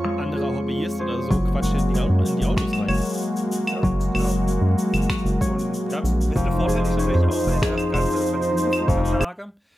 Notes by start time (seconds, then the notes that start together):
Already playing: F2 C#4 F4 G#4 C5 C#5
0.04 G#3, finger snap
0.36 G#4
0.99 C#4 G#4 C5
1.30 F#1 F#3 G#3 A#3 F#4, kick, shaker
1.62 F#1 F#4, shaker
1.79 shaker
1.94 G#3, shaker
2.09 F#2
2.26 shaker
2.41 F#1, shaker
2.56 F#4, finger snap, kick, shaker
2.73 claves, shaker
2.88 F#1 C#5, claves, shaker
2.94 shaker
2.97 shaker
3.01 shaker
3.05 shaker
3.09 shaker
3.13 shaker
3.17 shaker
3.21 shaker
3.36 shaker
3.52 shaker
3.67 claves, shaker
3.83 F#1 F#3, kick, shaker
4.00 shaker
4.15 F#1 F#4, claves, shaker
4.19 shaker
4.20 shaker
4.24 shaker
4.26 shaker
4.29 shaker
4.31 shaker
4.47 G#3, shaker
4.61 F#2
4.79 shaker
4.94 F#1, claves, shaker
5.02 shaker
5.09 F#4, finger snap, kick, shaker
5.18 shaker
5.25 F#1, shaker
5.41 C#5, kick, shaker
5.59 shaker
5.74 shaker
5.90 shaker
6.04 A#1, shaker
6.21 shaker
6.36 F1 F2 F3 D#4 C5, kick, shaker
6.67 F1 G#4, shaker
6.85 shaker
6.99 C#4, shaker
7.15 F2
7.31 shaker
7.36 shaker
7.39 shaker
7.43 F1, shaker
7.47 shaker
7.51 shaker
7.55 shaker
7.59 G#4, finger snap, kick, shaker
7.63 shaker
7.78 claves, shaker
7.94 F1 C5, claves, shaker
8.01 shaker
8.05 shaker
8.11 shaker
8.16 shaker
8.21 shaker
8.26 shaker
8.42 shaker
8.58 shaker
8.73 claves, shaker
8.88 F1 F2, kick, shaker
9.05 shaker
9.19 F1 G#4, claves, shaker